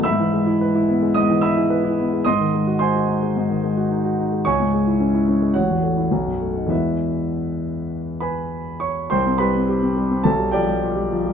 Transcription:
X:1
M:4/4
L:1/16
Q:1/4=108
K:E
V:1 name="Grand piano"
[ebe']8 [dd']2 [ebe']6 | [d^bd']4 [^Bgb]8 z4 | [cgc']8 [Fcf]8 | [EBe]8- [EBe]2 [Bgb]4 [cc']2 |
[K:Gmix] [cgc']2 [Bb]6 [Aa]2 [Gdg]6 |]
V:2 name="Grand piano" clef=bass
G,, E, G, E B E B, G, G,, E, G, E B E B, G, | G,, D, G, F D F D G, G,, D, G, F D F D G, | C,, G,, G, E C E C G, A,,, E,, A, E B,,, F,, A, D | [E,,G,B,]16 |
[K:Gmix] C,, C G, C G C G, C B,,, G, F, G, F G, F, G, |]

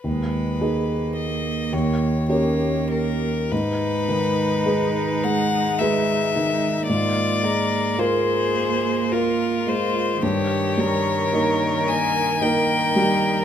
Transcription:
X:1
M:3/4
L:1/8
Q:1/4=54
K:G#m
V:1 name="Violin"
B2 d c c A | B3 f e2 | =d2 ^B2 A B | c3 g =g2 |]
V:2 name="Violin"
z6 | D6 | ^E A G2 E2 | =G A3 A2 |]
V:3 name="Grand piano"
D,, [DGB]2 D,, [C=GA]2 | G,, D, [G,GB] G, [G,GB] D, | G,, G, [A,^EA] A, [A,EA] G, | =G,, =G, [A,DA] A, [A,DA] G, |]
V:4 name="Cello"
G, A,3 A,2 | G,6 | A,6 | D,6 |]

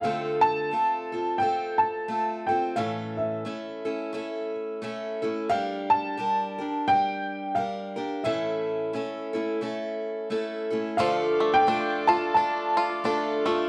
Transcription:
X:1
M:4/4
L:1/16
Q:"Swing" 1/4=88
K:Dm
V:1 name="Upright piano"
f2 a6 g2 a4 g2 | f2 e8 z6 | f2 a6 g4 f4 | e12 z4 |
f3 g3 a2 a6 z2 |]
V:2 name="Harmonium"
z16 | z16 | z16 | z16 |
[A,Fd]16 |]
V:3 name="Five-string banjo"
z16 | z16 | z16 | z16 |
F,2 A,2 D2 F2 D2 F2 D2 A,2 |]
V:4 name="Steel-string acoustic guitar"
[D,A,CFA]4 [A,CFA]2 [CFA]2 [A,CFA]4 [A,CFA]2 [CFA]2 | [A,,E,A,^CA]4 [A,CEA]2 [A,CEA]2 [A,CEA]4 [A,CEA]2 [A,CEA]2 | [G,DGB]4 [G,DGB]2 [DGB]2 [G,DGB]4 [G,DGB]2 [DGB]2 | [A,,E,A,^CEA]4 [A,CEA]2 [A,CEA]2 [A,CEA]4 [A,CEA]2 [A,CEA]2 |
[D,A,DFA]4 [A,DFA]2 [DFA]6 [A,DFA]2 [DFA]2 |]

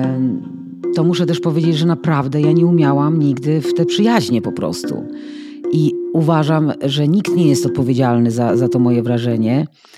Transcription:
X:1
M:3/4
L:1/8
Q:1/4=74
K:F
V:1 name="Kalimba"
C2 F2 C2 | F C2 F2 C | D2 F2 D2 | F C2 F2 D |]
V:2 name="Kalimba" clef=bass
F,6 | F,6 | B,6 | F,6 |]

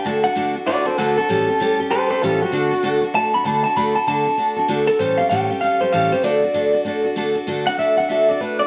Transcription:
X:1
M:4/4
L:1/8
Q:"Swing" 1/4=194
K:D
V:1 name="Clean electric guitar"
a f2 z [Fd] [A=c] [FA] A- | A3 z [A=c] [Ac] [=FA] ^F- | F3 z a b a a | b a a4 z A |
=c =f g2 f c f c | d4 z4 | z f e f e d B d |]
V:2 name="Steel-string acoustic guitar"
[D,A,DFA] [DFA] [D,A,DFA] [DFA] [A,DFA] [DFA] [D,A,DFA] [DFA] | [A,,E,G,CGA] [G,CGA] [A,,E,G,CGA] [G,CGA] [G,CGA] [G,CGA] [A,,E,G,CGA] [G,CGA] | [D,A,DFA] [DFA] [D,A,DFA] [DFA] [A,DFA] [DFA] [D,A,DFA] [DFA] | [D,A,DFA] [DFA] [D,A,DFA] [FA] [A,DFA] [DFA] [D,A,DFA] [DFA] |
[A,,E,G,CGA] [G,CGA] [A,,E,G,CGA] [G,CGA] [G,CGA] [G,CGA] [A,,E,G,CGA] [G,CGA] | [D,A,DFA] [DFA] [D,A,DFA] [DFA] [A,DFA] [DFA] [D,A,DFA] [DFA] | [D,A,DFA] [DFA] [A,DFA] [DFA] [D,A,DFA] [DFA] [A,DFA] [DFA] |]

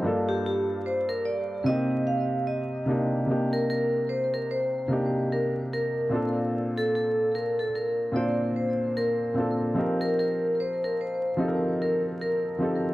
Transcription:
X:1
M:4/4
L:1/16
Q:"Swing 16ths" 1/4=74
K:Cdor
V:1 name="Vibraphone"
z G G2 c B d2 e2 f2 e2 z2 | z B B2 c B c2 z2 B z B2 z2 | z A A2 B A B2 d2 c2 B2 z2 | z B B2 c B c2 z2 B z B2 z2 |]
V:2 name="Felt piano"
[G,,B,DFA]8 [C,B,CEG]6 [C,B,DEG]2 | [C,B,DEG]8 [C,B,DEG]6 [B,,CDFA]2- | [B,,CDFA]6 z2 [B,,CDFc]6 [B,,CDFA]2 | [F,CEGB]8 [F,CEGAB]6 [F,CEGA]2 |]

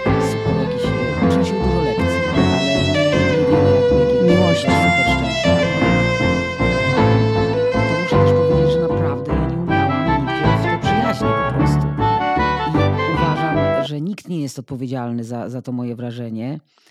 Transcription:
X:1
M:3/4
L:1/16
Q:1/4=156
K:C
V:1 name="Bandoneon"
z12 | z12 | z12 | z12 |
z12 | z12 | z12 | z12 |
z4 [Gg]2 [Ee]2 [Aa]2 [Gg]2 | [Bb]2 [Aa]2 [Gg]2 [Ee]2 [^C^c]3 z | z4 [Aa]2 [^F^f]2 [Bb]2 [Aa]2 | [dd']2 [cc']2 [Bb]2 [Gg]2 [Ee]3 z |]
V:2 name="Violin"
A6 B2 c4 | B2 A6 c4 | e6 d2 c2 B2- | B8 d4 |
f6 e2 d2 c2- | c8 c4 | A6 B2 c4 | B8- B2 z2 |
z4 E2 C2 E2 E2 | E2 F2 E2 ^C2 A,3 z | z4 ^F2 D2 F2 F2 | B2 A2 G2 E2 B,3 z |]
V:3 name="String section"
z12 | z12 | z12 | z12 |
[EFA]2 z2 [EFA]2 z2 [EFA]2 z2 | [CD_B]2 z2 [CDB]2 z2 [CDB]2 z2 | [EFA]2 z2 [EFA]2 z2 [EFA]2 z2 | [FGB]2 z2 [FGB]2 z2 [FGB]2 z2 |
[CEG]2 z2 [CEG]2 z2 [CEG]2 z2 | [^CEA]2 z2 [CEA]2 z2 [CEA]2 z2 | [D^FA]2 z2 [DFA]2 z2 [DFA]2 z2 | [B,DG]2 z2 [B,DG]2 z2 [B,DG]2 z2 |]
V:4 name="Grand piano" clef=bass
[A,,,A,,E,A,CG]2 z2 [E,,,E,,E,A,CG]2 z2 [A,,,A,,E,A,CG]2 z/2 D,,/2 _E,,/2 =E,,/2 | [F,,E,F,A,CF]2 z2 [C,,C,E,A,CF]2 z2 [F,,E,F,A,CF]2 z/2 _E,,/2 =E,,/2 F,,/2 | [^F,,D,^F,A,C^F]2 z2 [F,,D,F,A,CF]2 z2 [F,,D,F,A,CF]2 z/2 E,,/2 =F,,/2 ^F,,/2 | [G,,,G,,D,G,B,F]2 z2 [D,,D,G,B,F]2 z2 [G,,,G,,D,G,B,F]2 z2 |
[F,,E,F,A,CF]2 z2 [C,,C,E,A,CF]2 z2 [F,,E,F,A,CF]2 z/2 G,,,/2 _A,,,/2 =A,,,/2 | [_B,,,_B,,D,_B,CF]2 z2 [F,,,F,,D,B,CF]2 z2 [B,,,B,,D,B,CF]2 z/2 ^F,,,/2 G,,,/2 _A,,,/2 | [A,,,A,,E,A,CF]2 z2 [A,,,A,,E,A,CF]2 z2 [A,,,A,,E,A,CF]2 z2 | [G,,,G,,D,G,B,F]2 z2 [D,,D,G,B,F]2 z2 [G,,,G,,D,G,B,F]2 z2 |
[C,,C,E,G,E]2 z2 [G,,,G,,C,E,G,E]2 z2 [C,,C,E,G,E]2 z2 | [A,,,A,,^C,E,A,E]2 z2 [E,,,E,,C,E,A,E]2 z2 [A,,,A,,C,E,A,E]2 z/2 B,,,/2 =C,,/2 ^C,,/2 | [D,,D,^F,A,^F]2 z2 [A,,,A,,D,F,A,F]2 z2 [D,,D,F,A,F]2 z2 | [G,,,G,,D,G,B,G]2 z2 [D,,D,G,B,G]2 z2 [G,,,G,,D,G,B,G]2 z2 |]
V:5 name="Double bass" clef=bass
A,,,2 z2 E,,,2 z2 A,,,2 _E,,2 | F,,2 z2 C,,2 z2 F,,2 z2 | ^F,,,2 z2 F,,,2 z2 F,,,2 =F,,,2 | G,,,2 z2 D,,2 z2 G,,,2 z2 |
F,,2 z2 C,,2 z2 F,,2 _A,,,2 | _B,,,2 z2 F,,,2 z2 B,,,2 G,,,2 | A,,,2 z2 A,,,2 z2 A,,,2 z2 | G,,,2 z2 D,,2 z2 G,,,2 z2 |
C,,2 z2 G,,,2 z2 C,,2 z2 | A,,,2 z2 E,,,2 z2 A,,,2 C,,2 | D,,2 z2 A,,,2 z2 D,,2 z2 | G,,,2 z2 D,,2 z2 G,,,2 z2 |]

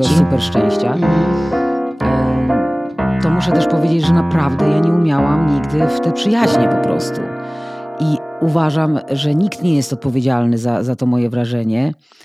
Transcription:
X:1
M:4/4
L:1/8
Q:"Swing" 1/4=100
K:Cm
V:1 name="Grand piano"
F,,2 [A,EFG] z [_D,,F,]2 [_C_DF] z | D,,2 [CDF] z C,,2 [B,CDEF] z | F,,2 [A,EFG] z _D,,2 [_C_DF] z | [C,B,DEF]8- |
[C,B,DEF]8 |]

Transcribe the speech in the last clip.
takiego super szczęścia. Mhm. To muszę też powiedzieć, że naprawdę ja nie umiałam nigdy w te przyjaźnie po prostu. I uważam, że nikt nie jest odpowiedzialny za, za to moje wrażenie.